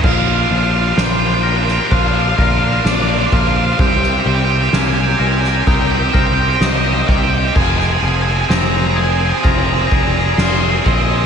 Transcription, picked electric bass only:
X:1
M:4/4
L:1/8
Q:1/4=64
K:Bbmix
V:1 name="Picked electric bass" clef=bass
B,,, B,,, B,,,2 B,,, B,,, B,,, B,,, | C,, C,, C,, C,, C,, C,, C,, C,, | F,,, F,,, F,,,2 F,,, F,,, F,,, B,,, |]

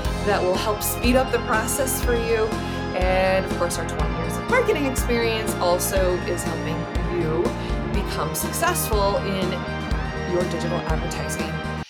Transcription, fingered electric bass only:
X:1
M:4/4
L:1/8
Q:1/4=122
K:Fm
V:1 name="Fingered electric bass" clef=bass
F,,,2 F,,, F,,, F,,, F,,, F,,, F,,, | F,,, F,,, F,,,2 F,,, F,,, F,,, F,,, | B,,,2 B,,, B,,, B,,, B,,, B,,, B,,, | B,,, B,,, B,,,2 B,,, B,,, B,,, =D,, |
E,,2 E,, E,, E,, E,, E,, E,, | E,, E,, E,,2 E,, E,, E,, E,, |]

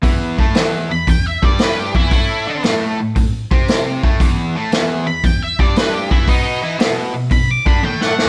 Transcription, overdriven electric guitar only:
X:1
M:4/4
L:1/8
Q:"Swing" 1/4=116
K:A
V:1 name="Overdriven electric guitar" clef=bass
[E,,E,] [A,,A,] [E,,E,] E,, E,, [=G,,=G,]2 [E,,E,] | [A,,A,] [D,D] [A,,A,] A,, A,, [=C,=C]2 [A,,A,] | [E,,E,] [A,,A,] [E,,E,] E,, E,, [=G,,=G,]2 [E,,E,] | [B,,B,] [E,E] [B,,B,] B,, B,, [D,D] [A,,A,]2 |]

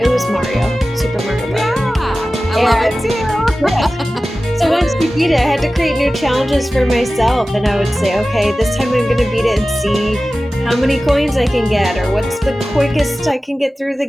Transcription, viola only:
X:1
M:5/4
L:1/16
Q:1/4=158
K:Fphr
V:1 name="Viola"
d4 c4 B4 A2 B2 B2 =A2- | =A16 z4 | [K:Bbdor] F3 A3 B2 B2 c2 B2 B2 A2 B2 | c3 B3 A2 G2 G8 z2 |
A3 c3 d2 d2 e2 d4 c2 d2 | e3 d3 c2 B2 B8 z2 | A3 A3 B4 A6 B2 B2 |]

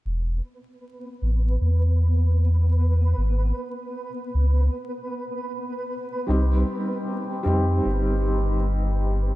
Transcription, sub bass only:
X:1
M:4/4
L:1/8
Q:"Swing 16ths" 1/4=77
K:C
V:1 name="Sub bass" clef=bass
E,,, z2 A,,, E,,4 | ^G,,, z2 ^C,, z4 | C,, z2 F,, G,,,4 |]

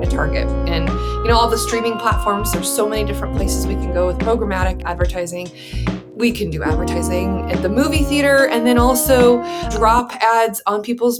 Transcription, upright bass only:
X:1
M:4/4
L:1/16
Q:"Swing 16ths" 1/4=72
K:Bbm
V:1 name="Upright bass" clef=bass
B,,,8 z3 A,,, z2 _C,,2 | C,,8 z3 B,,, z2 =D,,2 | E,,8 z3 D,, z2 =A,,,2 |]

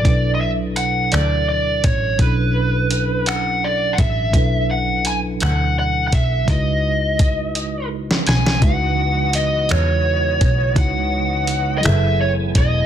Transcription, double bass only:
X:1
M:6/8
L:1/8
Q:3/8=56
K:C#phr
V:1 name="Double bass" clef=bass
B,,,3 D,,2 A,,, | B,,,4- B,,, A,,, | B,,,3 D,,2 B,,, | C,,4- C,, B,,, |
C,,3 E,,2 B,,, | C,,3 F,,,2 E,,, |]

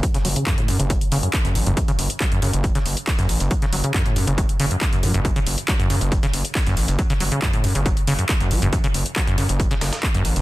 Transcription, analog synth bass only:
X:1
M:4/4
L:1/16
Q:1/4=138
K:F#m
V:1 name="Analog synth bass" clef=bass
z2 F,,, z3 F,, F,,,2 z F,,, z2 F,,, A,,, F,,, | z2 F,,, z3 F,, F,,,2 z F,,, z2 F,,, A,,, F,,, | z2 F,,, z3 F,, F,,,2 z F,,, z3 F,, F,,,- | F,,, z F,,, z3 F,, F,,,2 z F,,, z2 F,,, A,,, F,,, |
z2 F,,, z3 F,, F,,,2 z F,,, z2 F,,, A,,, F,,, | z2 F,,, z3 F,, F,,,2 z F,,, z2 F,,, A,,, F,,, |]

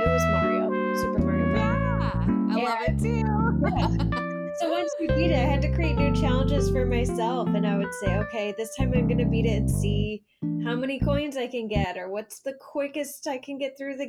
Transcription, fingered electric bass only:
X:1
M:4/4
L:1/16
Q:"Swing 16ths" 1/4=81
K:Dm
V:1 name="Fingered electric bass" clef=bass
E,,2 z4 E,,2 A,,,3 B,,, z3 ^C,, | D,,4 A,,,2 z4 z C,,4- C,, | G,,,4 F,,,2 z4 z A,,, z3 =B,,, | C,,4 G,,,2 z4 z B,,, z3 _E,, |]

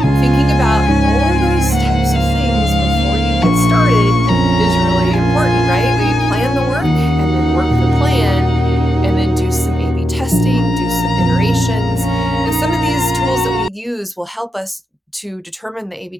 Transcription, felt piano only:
X:1
M:4/4
L:1/8
Q:1/4=70
K:Bbm
V:1 name="Felt piano" clef=bass
D,,2 A,,6 | B,,,2 F,,6 | E,,2 B,,6 | B,,,2 F,,6 |]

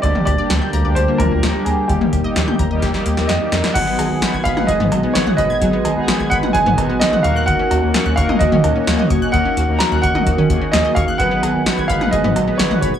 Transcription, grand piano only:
X:1
M:4/4
L:1/8
Q:1/4=129
K:Eb
V:1 name="Grand piano"
d d3 c B2 A | G6 e2 | [K:Abdor] g3 f e2 d e- | e3 g a2 e f |
g3 f e4 | g2 b g3 e f | g3 f e2 d d |]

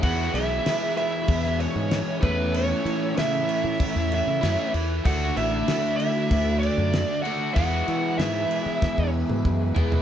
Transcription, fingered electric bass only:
X:1
M:4/4
L:1/16
Q:1/4=96
K:Emix
V:1 name="Fingered electric bass" clef=bass
E,,2 B,,,2 z4 E,,3 G,,2 z E,,2- | E,,2 E,2 C,2 z E, z E,,2 C, F,, z E,,2 | D,,2 A,,,2 z4 D,,3 F,,2 z3 | E,,2 E,2 G,,2 z E, z E,,2 G,, F,,2 E,,2 |]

